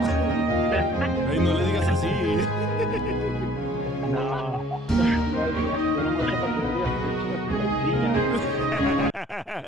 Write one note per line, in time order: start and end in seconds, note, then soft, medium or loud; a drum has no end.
0.00 0.25 D#3 loud
0.00 0.77 G3 loud
0.00 0.77 A#3 loud
0.00 0.77 D#5 loud
0.00 1.28 G5 loud
0.07 0.15 D#2 medium
0.07 0.16 D#2 medium
0.07 0.18 C#4 loud
0.07 0.15 G4 medium
0.07 0.15 A#4 medium
0.07 0.17 C#5 loud
0.07 0.29 C#5 loud
0.07 0.16 D#5 medium
0.29 0.37 D#2 loud
0.29 0.40 D#4 loud
0.29 0.37 G4 medium
0.29 0.37 A#4 medium
0.29 0.37 D#5 medium
0.29 0.49 D#5 loud
0.29 0.51 D#5 medium
0.49 0.58 D#2 medium
0.49 0.59 D#2 medium
0.49 0.71 F4 loud
0.49 0.58 G4 medium
0.49 0.58 A#4 medium
0.49 0.58 D#5 medium
0.49 0.74 F5 loud
0.49 0.72 F5 loud
0.71 0.80 D#2 medium
0.71 0.81 D#2 medium
0.71 0.81 G4 loud
0.71 0.80 G4 medium
0.71 0.80 A#4 medium
0.71 0.80 D#5 medium
0.71 0.94 G5 loud
0.92 1.02 F1 medium
0.92 1.02 F2 medium
0.92 2.22 F3 medium
0.92 3.52 G#3 medium
0.92 1.36 C4 loud
0.92 1.01 G#4 medium
0.92 1.36 C5 loud
0.92 1.01 C5 medium
0.92 2.21 C5 medium
0.92 1.37 C5 loud
0.92 1.01 G#5 medium
1.14 1.24 F1 medium
1.14 1.23 F2 medium
1.14 1.23 G#4 medium
1.14 1.23 C5 medium
1.14 1.23 G#5 medium
1.35 1.46 F1 medium
1.35 1.46 F2 medium
1.35 1.57 D#4 loud
1.35 1.45 G#4 medium
1.35 1.46 C5 medium
1.35 1.57 D#5 loud
1.35 1.59 D#5 loud
1.35 1.46 G#5 medium
1.58 1.67 F1 medium
1.58 1.67 F2 medium
1.58 1.80 F4 loud
1.58 1.66 G#4 medium
1.58 1.67 C5 medium
1.58 1.68 F5 medium
1.58 1.81 F5 medium
1.58 1.67 G#5 medium
1.58 3.52 G#5 loud
1.79 1.89 F1 medium
1.79 1.89 F2 medium
1.79 2.02 G4 loud
1.79 1.88 G#4 medium
1.79 1.89 C5 medium
1.79 2.01 G5 loud
1.79 2.02 G5 medium
1.79 1.89 G#5 medium
2.00 2.10 F1 medium
2.00 2.10 F2 medium
2.00 2.22 G#4 loud
2.00 2.10 G#4 medium
2.00 2.09 C5 medium
2.00 2.09 G#5 medium
2.00 2.12 G#5 loud
2.00 2.24 G#5 loud
2.22 2.85 G#1 medium
2.22 2.85 G#2 medium
2.22 3.56 D#3 medium
2.22 2.66 G#3 loud
2.22 2.85 G#4 medium
2.22 2.67 G#4 loud
2.22 2.66 G#4 medium
2.22 2.85 B4 medium
2.22 3.53 B4 medium
2.22 2.85 G#5 medium
2.67 2.77 A#3 loud
2.67 2.87 A#4 medium
2.67 2.76 A#4 medium
2.88 3.56 B1 medium
2.88 3.56 B2 medium
2.88 2.98 B3 medium
2.88 3.53 G#4 medium
2.88 3.10 B4 medium
2.88 3.54 B4 medium
2.88 2.98 B4 medium
2.88 3.54 G#5 medium
3.09 3.19 B3 medium
3.09 3.21 B4 medium
3.09 3.33 B4 medium
3.32 3.55 G#3 medium
3.32 3.55 G#4 medium
3.32 3.42 G#4 medium
3.54 4.69 C#2 medium
3.54 4.69 C#3 medium
3.54 4.65 C#3 medium
3.54 4.21 F3 medium
3.54 4.65 G#3 medium
3.54 4.21 F4 medium
3.54 4.66 G#4 medium
3.54 4.69 C#5 medium
3.54 4.65 C#5 medium
3.54 4.54 F5 medium
3.54 4.66 G#5 medium
4.88 4.98 D#2 medium
4.88 4.97 D#3 medium
4.88 5.51 D#3 loud
4.88 7.46 D#3 medium
4.88 6.16 G3 medium
4.88 5.29 A#3 loud
4.88 5.09 G4 medium
4.88 6.16 G4 medium
4.88 5.30 A#4 medium
4.88 5.30 A#4 loud
4.88 7.46 D#5 medium
4.88 5.30 A#5 medium
4.88 concert bass drum medium
4.88 crash medium
5.11 5.20 D#2 medium
5.11 5.19 D#3 medium
5.11 5.19 D#4 medium
5.32 5.41 D#2 medium
5.32 5.41 D#3 medium
5.32 5.41 A#3 medium
5.32 5.42 C4 loud
5.32 5.55 C5 medium
5.32 5.54 C6 medium
5.53 5.63 D#2 medium
5.53 5.63 D#3 medium
5.53 5.75 C#4 loud
5.53 5.75 G4 medium
5.53 5.76 C#5 loud
5.53 5.76 C#5 medium
5.53 5.78 C#6 medium
5.75 5.97 D#4 loud
5.75 5.98 D#5 medium
5.75 5.97 D#5 medium
5.75 5.86 D#5 medium
5.75 5.97 D#6 medium
5.97 6.07 D#2 medium
5.97 6.05 D#3 medium
5.97 6.06 A#3 medium
5.97 6.19 F4 loud
5.97 6.07 F5 medium
5.97 6.20 F5 medium
5.97 6.19 F5 medium
5.97 6.04 F6 medium
6.19 6.27 B1 medium
6.19 6.27 B2 medium
6.19 7.47 B3 medium
6.19 6.29 D#4 loud
6.19 6.83 F#4 medium
6.19 6.39 B4 medium
6.19 6.41 D#5 loud
6.19 6.43 D#5 loud
6.19 6.43 D#6 medium
6.40 6.49 B1 medium
6.40 6.49 B2 medium
6.40 6.50 A#3 loud
6.40 6.49 F#4 medium
6.40 6.50 A#4 loud
6.40 6.63 A#4 medium
6.40 6.65 A#5 loud
6.62 6.71 B1 medium
6.62 6.70 B2 medium
6.62 6.84 B3 loud
6.62 6.70 D#4 medium
6.62 6.84 B4 medium
6.62 6.86 B5 medium
6.83 6.92 B1 loud
6.83 6.92 B2 loud
6.83 7.50 F#3 loud
6.83 7.49 F#4 medium
6.83 7.48 F#4 medium
6.83 7.50 F#4 medium
6.83 7.06 G#4 medium
6.83 7.05 B4 medium
6.83 7.49 F#5 medium
7.06 7.28 A#4 medium
7.27 7.36 B1 medium
7.27 7.36 B2 medium
7.27 7.35 D#4 medium
7.27 7.36 B4 medium
7.48 7.57 C2 loud
7.48 7.57 C3 medium
7.48 8.76 D#3 medium
7.48 7.92 G#3 loud
7.48 9.10 G#3 medium
7.48 7.92 G#4 medium
7.48 7.92 G#4 loud
7.48 7.70 G#4 medium
7.48 7.92 G#4 loud
7.48 8.13 G#4 medium
7.48 8.76 D#5 medium
7.48 7.92 G#5 medium
7.70 7.80 C2 medium
7.70 7.79 C3 medium
7.70 7.78 D#4 medium
7.92 8.01 C2 medium
7.92 8.00 C3 medium
7.92 8.14 A#3 loud
7.92 8.00 C4 medium
7.92 8.14 A#4 medium
7.92 8.15 A#4 medium
7.92 8.16 A#5 medium
8.14 8.22 C2 loud
8.14 8.22 C3 loud
8.14 8.24 C4 loud
8.14 8.78 G4 loud
8.14 8.34 G#4 loud
8.14 8.34 C5 loud
8.14 8.24 C5 loud
8.14 8.23 C5 loud
8.14 8.38 C6 medium
8.35 8.46 C#4 loud
8.35 8.58 C#5 loud
8.35 8.57 C#5 loud
8.35 8.56 C#6 loud
8.56 8.66 C2 medium
8.56 8.65 C3 medium
8.56 8.65 C4 medium
8.56 8.78 D#4 loud
8.56 8.79 D#5 loud
8.56 8.78 D#5 loud
8.56 8.79 D#5 loud
8.56 8.78 D#6 loud
8.77 8.88 C#2 loud
8.77 8.87 C#3 loud
8.77 9.10 C#3 medium
8.77 8.99 C#4 loud
8.77 9.10 F4 loud
8.77 8.98 G#4 loud
8.77 8.99 C#5 loud
8.77 9.00 C#5 loud
8.77 9.10 F5 medium
8.77 8.99 C#6 loud
9.00 9.08 C#2 medium
9.00 9.08 C#3 medium
9.00 9.10 G#3 loud
9.00 9.08 F4 medium
9.00 9.10 G#4 loud
9.00 9.10 G#5 loud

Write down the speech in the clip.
Ey, no le digas así. No, No, ya, ya, ya no me falta que le diga que se chinga sus caipiriñas.